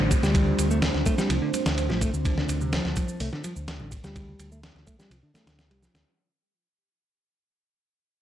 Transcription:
Already playing: A3 C4 D4 F4 C5, downlifter
0.00 A1
0.11 kick, ride, high bongo, shaker
0.23 D2 G3, snare, shaker
0.34 kick, ride, high conga, shaker
0.47 low conga
0.59 D2, ride, shaker
0.71 A3, high conga, shaker
0.82 snare, ride, shaker
0.94 D2, snare
1.06 A3, kick, ride, high conga, shaker
1.18 G3, snare, shaker
1.30 C2 F3, ride, shaker
1.42 D3
1.53 ride, high conga, shaker
1.66 D2, snare, shaker
1.78 ride, shaker
1.89 A1 F3, snare, high bongo, high conga
2.01 A3, kick, ride, high bongo, shaker
2.14 D2, shaker
2.25 D3, kick, ride, high conga, shaker
2.37 D3, snare, high bongo, low conga
2.49 D2, ride, shaker
2.61 C3, high conga, shaker
2.73 F3, snare, ride, shaker
2.85 D2, snare
2.96 kick, ride, high conga, shaker
3.08 shaker
3.20 C2 A3, open hi-hat, shaker
3.33 D3, snare
3.44 F3, ride, high conga, shaker
3.56 D2, shaker
3.68 snare, ride, shaker
3.80 A1 D3, high conga
3.91 kick, ride, high bongo, shaker
4.04 D2 G3, snare, shaker
4.16 kick, ride, high conga, shaker
4.29 low conga
4.39 D2, ride, shaker
4.52 A3, high conga, shaker
4.63 snare, ride, shaker
4.75 D2, snare
4.87 A3, kick, ride, high conga, shaker
4.99 G3, snare, shaker
5.11 C2 F3, ride, shaker
5.23 D3
5.34 A3, snare, ride, high conga, low conga, shaker
5.46 D2 D3, snare, shaker
5.59 snare, shaker
5.70 C2 G3, ride, high bongo, high conga
5.82 F3, snare, high bongo, shaker
5.94 D2, snare, shaker

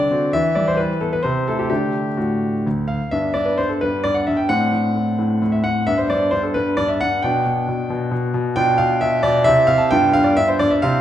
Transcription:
Already playing: D3 D5
0.11 C4 F#4
0.33 E3 E5
0.55 G3 D5
0.68 C5
0.77 E4 B4
1.01 B3 A4
1.13 B4
1.23 C3 C5
1.48 A3 E4 A4
1.59 G4
1.70 D3 A3 D4 G4
2.17 A2 F#4
2.67 D2
2.88 F5
3.11 G2 B3 D4 E5
3.34 G2 D5
3.46 B4
3.58 G2 C5
3.69 A4
3.81 G2 B4
4.04 G2 D5
4.14 F#5
4.27 G2 E5
4.37 G5
4.49 A2 C4 D4 F#5
4.73 A2
4.96 A2
5.19 A2
5.42 A2
5.52 E5
5.64 A2 F#5
5.87 G2 B3 D4 E5
5.98 C5
6.10 G2 D5
6.31 G2 C5
6.43 A4
6.54 G2 B4
6.77 G2 D5
6.88 E5
7.01 G2 F#5
7.23 B2 B3 D4 G5
7.46 B2
7.69 B2
7.90 B2
8.11 B2
8.34 B2
8.56 B2 D4 F4 G5
8.78 B2 F5
9.01 B2 E5
9.23 B2 D5
9.44 C3 C4 E4 E5
9.67 C3 F5
9.78 A5
9.91 G2 B3 F4 G5
10.13 G2 F5
10.24 D5
10.37 G2 E5
10.48 C5
10.59 G2 D5
10.70 E5
10.82 C3 C4 E4 F5

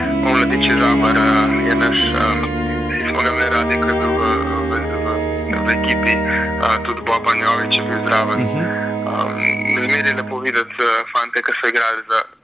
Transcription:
0.04 C#2 C#4 E4
0.52 G#4
1.01 F#4
1.48 E4
1.53 F#4
2.00 D2 A#3 F4
2.05 F4
2.55 A#3
3.05 D#2 D#4 G4
4.17 C#4
4.81 D#4 G#4
5.50 G3 D#4 A#4
7.03 G#2 B3 D#4 G#4

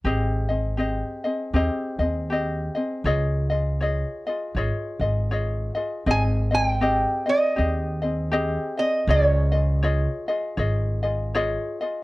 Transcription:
0.04 G#1 C4 G4 G#4 D#5
0.48 C4 G#4 D#5
0.77 C4 G4 G#4 D#5
1.24 C4 G#4 D#5
1.54 D#2 C4 G4 G#4 D#5
1.99 D#2 C4 G#4 D#5
2.30 C4 G4 G#4 D#5
2.75 C4 G#4 D#5
3.04 C#2 F4 G#4 C#5 D#5
3.50 F4 G#4 D#5
3.81 F4 G#4 C#5 D#5
4.26 F4 G#4 D#5
4.54 G#1 F4 G#4 C#5 D#5
4.99 G#1 F4 G#4 D#5
5.31 F4 G#4 C#5 D#5
5.75 F4 G#4 D#5
6.06 G#1 C4 G#4 D#5
6.11 G#5
6.51 C4 G#4 D#5 G#5
6.66 G5
6.81 C4 G4 G#4 D#5
7.26 C4 G#4 D#5
7.56 D#2 C4 G4 G#4 D#5
8.02 C4 G#4 D#5
8.31 C4 G4 G#4 D#5
8.77 C4 G#4 D#5
9.07 C#2 F4 G#4 C#5 D#5
9.52 F4 G#4 D#5
9.83 F4 G#4 C#5 D#5
10.28 F4 G#4 D#5
10.57 G#1 F4 G#4 C#5 D#5
11.03 F4 G#4 D#5
11.34 F4 G#4 C#5 D#5
11.81 F4 G#4 D#5

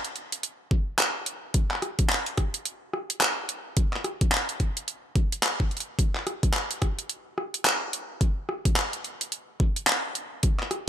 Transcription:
0.05 closed hi-hat
0.16 closed hi-hat
0.32 closed hi-hat
0.43 closed hi-hat
0.71 kick
0.99 clap, closed hi-hat
1.26 closed hi-hat
1.54 kick, closed hi-hat
1.71 clap
1.82 cross-stick, closed hi-hat
1.99 kick, closed hi-hat
2.10 clap
2.26 closed hi-hat
2.37 kick, cross-stick, closed hi-hat
2.54 closed hi-hat
2.65 closed hi-hat
2.93 cross-stick
3.10 closed hi-hat
3.21 clap, closed hi-hat
3.49 closed hi-hat
3.77 kick, closed hi-hat
3.93 clap
4.04 cross-stick, closed hi-hat
4.21 kick, closed hi-hat
4.32 clap
4.49 closed hi-hat
4.60 kick, closed hi-hat
4.77 closed hi-hat
4.88 closed hi-hat
5.16 kick, closed hi-hat
5.32 closed hi-hat
5.43 clap, closed hi-hat
5.60 kick
5.71 closed hi-hat
5.77 closed hi-hat
5.80 closed hi-hat
5.99 kick, closed hi-hat
6.16 clap
6.27 cross-stick, closed hi-hat
6.43 kick, closed hi-hat
6.54 clap
6.71 closed hi-hat
6.82 kick, cross-stick, closed hi-hat
6.99 closed hi-hat
7.09 closed hi-hat
7.38 cross-stick
7.54 closed hi-hat
7.65 clap, closed hi-hat
7.93 closed hi-hat
8.21 kick, closed hi-hat
8.49 cross-stick
8.65 kick, closed hi-hat
8.76 clap
8.93 closed hi-hat
9.04 closed hi-hat
9.21 closed hi-hat
9.32 closed hi-hat
9.60 kick
9.76 closed hi-hat
9.87 clap, closed hi-hat
10.15 closed hi-hat
10.43 kick, closed hi-hat
10.60 clap
10.71 cross-stick, closed hi-hat

